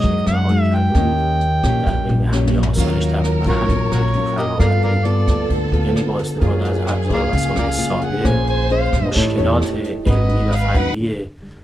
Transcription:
Already playing: G#3 D#4 F#4 G#4 C#5 D#5
0.03 F#2 F#3, kick, closed hi-hat
0.26 F#2 F#5, cross-stick, closed hi-hat
0.49 G#3 D#4 F#4, closed hi-hat
0.62 E5
0.72 G5, closed hi-hat
0.92 D#2 D#3 A#3 C#4 G4 A#4, kick, cross-stick, closed hi-hat
0.96 G4 C#5 D#5
1.18 closed hi-hat
1.41 closed hi-hat
1.63 A#1 A#3 C#4 G4, kick, cross-stick, closed hi-hat
1.86 A#1 A#2, kick, closed hi-hat
2.09 A#1, closed hi-hat
2.32 A#3 C#4 G4, snare
2.47 mid tom
2.63 floor tom
2.76 D#2 D#3 F#3 C#4 F4 A#4 C#5, kick, crash
2.80 F5
3.01 closed hi-hat
3.24 cross-stick, closed hi-hat
3.46 A#1 F#3 C#4 F4 F#4 A#4 C#5, kick, closed hi-hat
3.69 A#1 A#2, kick, closed hi-hat
3.92 A#1 F#4 A#4 C#5, cross-stick, closed hi-hat
4.14 F#3 C#4 F4, closed hi-hat
4.37 G4 A#4 D#5, closed hi-hat
4.56 G3 B3 F4 A4 B4
4.60 G2 A4 A#4 D5 F5, kick, cross-stick, closed hi-hat
4.82 A#4 D5 F5, closed hi-hat
5.05 B3 F4 A4 D5, closed hi-hat
5.27 D2, kick, cross-stick, closed hi-hat
5.48 D2 D3, kick, closed hi-hat
5.72 D2 B3 F4 A4, closed hi-hat
5.96 cross-stick, closed hi-hat
6.19 closed hi-hat
6.38 F#2 F#3 A#3 F4 G#4 A#4, kick, closed hi-hat
6.42 G#4 C#5 F5
6.65 closed hi-hat
6.87 cross-stick, closed hi-hat
7.10 C#2 A#3 F4 G#4 A#4 D5 F5, kick, closed hi-hat
7.33 C#2 C#3, kick, closed hi-hat
7.56 C#2 A#4 D5 F5, cross-stick, closed hi-hat
7.78 A#3 F4 G#4, closed hi-hat
8.01 F#5, closed hi-hat
8.21 A#1 A#3 C#4 G#4 C5, kick, cross-stick, closed hi-hat
8.27 F5 G#5
8.47 G#5, closed hi-hat
8.70 C#4 G#4 C5 F5, closed hi-hat
8.93 A#1, kick, cross-stick, closed hi-hat
9.12 G4 A4 C#5
9.16 A1 A3 D#4 E4 G4 C#5 D#5, kick, closed hi-hat
9.37 E2 D#4 G4 C#5, closed hi-hat
9.62 cross-stick, closed hi-hat
9.84 closed hi-hat
10.05 G#1 G#3 D#4 F#4 B4 D#5, kick, closed hi-hat
10.10 D#5 F#5
10.29 closed hi-hat
10.52 F5, cross-stick, closed hi-hat
10.75 D#2 D#4 F#4 B4 F#5, kick, closed hi-hat

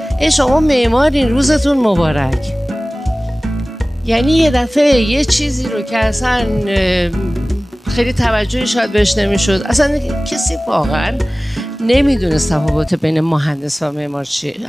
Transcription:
Already playing: E5
0.10 E1 F#5, kick, closed hi-hat
0.33 cross-stick
0.47 E1 G#3 B3 E4, cross-stick, closed hi-hat
0.69 G#3 B3 E4, closed hi-hat
0.84 E1, kick, cross-stick, closed hi-hat
1.21 G#1 G#3 B3 E4 B4, closed hi-hat
1.43 G#3 B3 E4, closed hi-hat, high bongo
1.48 C#5
1.58 B4, kick, closed hi-hat
1.81 high bongo
1.95 F#1 G#3 B3 E4, closed hi-hat
1.99 B4
2.18 closed hi-hat
2.32 G#1, kick, cross-stick, closed hi-hat, high bongo
2.37 C#5
2.69 G#3 B3 E4 E5, closed hi-hat, low bongo
2.91 G#3 B3 E4 F#5, closed hi-hat
3.06 A1 E5, kick, closed hi-hat
3.29 cross-stick
3.43 A1 A3 C#4 E4, cross-stick, closed hi-hat
3.65 A3 C#4 E4, closed hi-hat
3.80 E1, kick, cross-stick, closed hi-hat
4.17 A1 A3 C#4 E4, closed hi-hat
4.39 A3 C#4 E4, closed hi-hat, high bongo
4.54 B4, kick, closed hi-hat
4.76 C#5, high bongo
4.91 G#1 A3 C#4 E4 A4, closed hi-hat
5.14 closed hi-hat
5.28 A1 B4, kick, cross-stick, closed hi-hat, high bongo
5.65 A3 C#4 E4 C#5, closed hi-hat, low bongo
5.87 A3 C#4 E4 C#5, closed hi-hat
6.02 E1 G#4, kick, closed hi-hat
6.25 B4, cross-stick
6.39 E1 G#3 B3 E4 C#5, cross-stick, closed hi-hat, high bongo
6.61 G#3 B3 E4, closed hi-hat
6.76 E1, kick, cross-stick, closed hi-hat
7.13 G#1 G#3 B3 E4, closed hi-hat
7.35 G#3 B3 E4, closed hi-hat, high bongo
7.49 kick, closed hi-hat, high bongo
7.73 high bongo
7.86 F#1 G#3 B3 E4, closed hi-hat
8.09 closed hi-hat
8.24 G#1, kick, cross-stick, closed hi-hat, high bongo
8.61 G#3 B3 E4, open hi-hat, low bongo
8.83 G#3 B3 E4, closed hi-hat
8.98 A1 C#5, kick, closed hi-hat
9.20 E5, cross-stick
9.34 A1 A3 C#4 E4, cross-stick, closed hi-hat
9.39 B4
9.57 A3 C#4 E4, closed hi-hat
9.72 E1 C#5, kick, cross-stick, closed hi-hat
10.09 A3 C#4 E4 E5, closed hi-hat
10.31 A3 C#4 E4 F#5, closed hi-hat, high bongo
10.46 E5, kick, closed hi-hat
10.68 B4, high bongo
10.83 A1 A3 C#4 E4 C#5, closed hi-hat
11.05 closed hi-hat
11.20 G#1, kick, cross-stick, closed hi-hat, high bongo
11.56 A3 C#4 E4, closed hi-hat, low bongo
11.79 A3 C#4 E4, closed hi-hat
11.91 E1 B4, kick, closed hi-hat
11.97 G#4
12.16 cross-stick
12.31 E1 G#3 B3 E4, cross-stick, closed hi-hat
12.53 G#3 B3 E4 E5, closed hi-hat
12.68 E1, kick, cross-stick, closed hi-hat

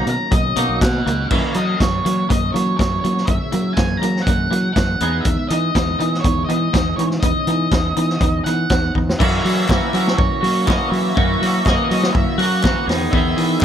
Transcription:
Already playing: D#3 A#3 C#4 F#4
0.07 B2 F#3 A#3 A#5, closed hi-hat
0.31 B1 F#3 A#3 D#5, kick, closed hi-hat
0.56 B2 F#3 A#3 D#4, closed hi-hat
0.69 B1
0.81 B2 F#3 A#3 F#5, kick, snare, clap, closed hi-hat
1.06 C#2 F#3 A#3, closed hi-hat
1.29 F#2 E3 A#3 C#4 F#4 E5, kick, crash
1.54 E3 F#3 A#3 D#5, closed hi-hat
1.80 F#2 E3 A#3 C#5, kick, snare, closed hi-hat
2.05 E3 F#3 A#3, closed hi-hat
2.29 F#2 E3 A#3 D#5, kick, closed hi-hat
2.52 E3 F#3 A#3 C#5, closed hi-hat
2.78 F#2 E3 A#3 C#5, kick, snare, closed hi-hat
3.00 C#5
3.04 E3 F#3 A#3, closed hi-hat
3.17 snare
3.25 F#2 E3 A#3 G#4 E5, kick, closed hi-hat
3.52 E3 F#3 A#3, closed hi-hat
3.73 E3 G#5, closed hi-hat
3.77 F#2 A#3, kick, snare
3.97 F#3 A#5
4.02 E3 A#3, closed hi-hat
4.16 snare
4.22 F#5
4.27 F#2 E3 A#3, kick, closed hi-hat
4.51 E3 F#3 A#3, closed hi-hat
4.74 F#2 E3 A#3 F#5, kick, snare, closed hi-hat
4.98 E2 G#3 B3 D#4 E4, closed hi-hat
5.03 G#4
5.21 E5
5.25 E2 B3 D#4, kick, closed hi-hat
5.49 E3 B3 D#4 D#5, closed hi-hat
5.75 E2 B3 D#4, kick, snare, closed hi-hat
5.99 E3 B3 D#4, closed hi-hat
6.14 snare
6.20 C#5
6.24 E2 B3 D#4, kick, closed hi-hat
6.45 D#5
6.49 E3 B3 D#4, closed hi-hat
6.73 E2 B3 D#4, kick, snare, closed hi-hat
6.96 E3 B3 C#4 D#4 C#5, closed hi-hat
7.11 snare
7.20 E2 B3 D#4 D#5, kick, closed hi-hat
7.47 E3 B3 D#4, closed hi-hat
7.72 E2 B3 D#4, kick, snare, closed hi-hat
7.96 E3 B3 D#4, closed hi-hat
8.10 snare
8.21 E2 B3 D#4, kick, closed hi-hat
8.44 E3 B3 D#4 F#5, closed hi-hat
8.70 E2 B3 D#4, kick, snare, closed hi-hat
8.95 E2 B3 D#4, kick
9.09 snare
9.19 F#2 E3 A#3 C#4 F#4 E5, kick, crash
9.44 F#3 A#3 C#4 F#4, open hi-hat
9.69 F#2 E3 A#3 C#4 E5, kick, snare, clap
9.73 F#4
9.93 F#3 A#3 C#4 F#4, clap, open hi-hat
10.07 snare
10.18 F#2 C#5, kick
10.41 F#3 A#3 C#4 F#4, open hi-hat
10.66 F#2 E3 A#3 C#4 F#4 D#5, kick, clap
10.70 snare
10.91 F#3 E5, open hi-hat
11.14 F#2 E3 A#3 C#4 F#4, kick
11.40 F#3 A#3 C#4 F#4, open hi-hat
11.65 F#2 E3 A#3 C#4 F#4 D#5, kick, snare, clap
11.90 F#3 A#3 C#4 F#4 D#5, open hi-hat
12.03 snare
12.13 F#2 E5, kick
12.38 F#3 C#4 F#4 F#5, open hi-hat
12.42 A#3
12.63 F#2 E3 A#3 C#4 F#4, kick, snare, clap
12.87 E2 D#3 B3 D#4 G#4, snare, open hi-hat
13.11 E2 D#3 B3 D#4 E5, kick
13.15 G#4
13.36 E3 B3 D#4 G#4, open hi-hat
13.60 D#3 E5, clap

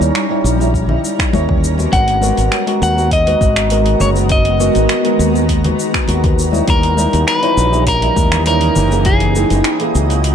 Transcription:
Already playing: G3 C#4 D#4 E4 C#5 A#5
0.00 D#2, muted conga, cabasa
0.15 finger snap, cabasa
0.29 G3 D#4 E4 C#5
0.44 A#1, cabasa
0.59 G3 D#4 E4 C#5, cabasa
0.74 kick, cabasa
0.88 G3 D#4 E4 D#5, low conga
1.05 cabasa
1.19 finger snap, kick, cabasa
1.32 D#2 G3 D#4 E4 C#5, muted conga, high conga, cabasa
1.49 kick, low conga
1.64 cabasa
1.77 G#3 B3 F#4 A#4, high conga, cabasa
1.92 G#1 D#3 G#3 B3 F#4 F#5 A#5, kick, open hi-hat, cabasa
2.08 open hi-hat
2.22 G#3 B3 F#4 A#4, high conga, cabasa
2.37 G#1, open hi-hat, cabasa
2.52 finger snap, open hi-hat, cabasa
2.66 G#3 B3 F#4 A#4, open hi-hat
2.82 D#2 F#5, cabasa
2.96 G#3 B3 F#4 A#4, cabasa
3.11 D#5, kick, open hi-hat, cabasa
3.26 G#3 B3 F#4 B4, open hi-hat
3.41 G#1, kick, high conga, cabasa
3.56 finger snap, cabasa
3.70 G#3 B3 F#4 A#4, open hi-hat, cabasa
3.86 open hi-hat
4.00 F#1 C#5, low conga, cabasa
4.15 G#3 B3 F#4 A#4, cabasa
4.29 D#5, kick, open hi-hat, cabasa
4.45 open hi-hat
4.59 G#3 B3 F#4 A#4, high conga, cabasa
4.75 G#1, open hi-hat, muted conga, cabasa
4.89 finger snap, open hi-hat, cabasa
5.04 G#3 B3 F#4 A#4, open hi-hat
5.19 D#2, cabasa
5.33 G#3 B3 F#4 A#4, cabasa
5.49 kick, open hi-hat, cabasa
5.64 G#3 B3 F#4 B4, open hi-hat, low conga
5.80 cabasa
5.94 finger snap, kick, cabasa
6.08 D#2 G#3 B3 F#4 A#4, open hi-hat, muted conga, high conga, cabasa
6.24 kick, open hi-hat, low conga
6.39 cabasa
6.51 G3 D#4 E4 C#5, high conga, cabasa
6.68 D#2 E3 C#4 G4 A#4 D#5, kick, open hi-hat, cabasa
6.83 open hi-hat
6.96 G3 D#4 E4 C#5, high conga, cabasa
7.13 D#2, open hi-hat, cabasa
7.28 B4, finger snap, open hi-hat, cabasa
7.42 G3 D#4 E4 C#5, open hi-hat
7.57 A#1, cabasa
7.72 G3 D#4 E4 C#5, cabasa
7.87 A#4, kick, open hi-hat, cabasa
8.02 G3 D#4 E4 D#5, open hi-hat
8.16 D#2, kick, high conga, cabasa
8.32 finger snap, cabasa
8.46 G3 D#4 E4 A#4 C#5, open hi-hat, cabasa
8.61 open hi-hat
8.76 F#1, low conga, cabasa
8.91 E3 A#3 D#4 G#4, cabasa
9.05 G#3 F#4 G#4, kick, open hi-hat, cabasa
9.20 open hi-hat
9.35 E3 A#3 D#4 G#4, high conga, cabasa
9.50 F#1, open hi-hat, muted conga, cabasa
9.64 finger snap, open hi-hat, cabasa
9.80 E3 A#3 D#4 G#4, open hi-hat
9.95 C#2, cabasa
10.10 E3 A#3 D#4 G#4, open hi-hat, cabasa
10.21 F#4, open hi-hat, cabasa

